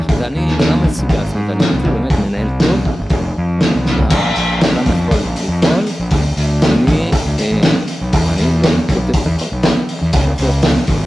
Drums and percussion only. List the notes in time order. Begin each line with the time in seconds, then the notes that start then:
0.09 kick, open hi-hat
0.47 snare
0.59 snare, open hi-hat
0.84 kick
1.09 kick, open hi-hat
1.60 snare, open hi-hat
1.85 kick
2.10 kick, open hi-hat
2.60 snare, open hi-hat
2.85 kick
3.10 kick, open hi-hat
3.61 snare, open hi-hat
3.86 snare
3.98 floor tom
4.10 kick, crash
4.36 open hi-hat
4.61 snare, open hi-hat
4.74 snare
4.86 kick, open hi-hat
5.11 kick, open hi-hat
5.36 open hi-hat
5.62 snare, open hi-hat
5.87 open hi-hat
6.11 kick, open hi-hat
6.37 open hi-hat
6.62 snare, open hi-hat
6.87 kick, open hi-hat
7.13 kick, open hi-hat
7.38 open hi-hat
7.63 snare, open hi-hat
7.88 open hi-hat
8.13 kick, open hi-hat
8.38 open hi-hat
8.64 snare, open hi-hat
8.89 kick, open hi-hat
9.14 kick, open hi-hat
9.39 open hi-hat
9.63 snare, open hi-hat
9.89 open hi-hat
10.13 kick, open hi-hat
10.38 open hi-hat
10.63 snare, open hi-hat
10.75 snare
10.87 kick, open hi-hat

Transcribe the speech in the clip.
ואני לא מסוגל, זאת אומרת, ואני מכיר באמת מנהל טוב, העולם יכול ליפול, אני, אה, אני לא כותב את הקוד, מישהו אחר יכתוב את הקוד.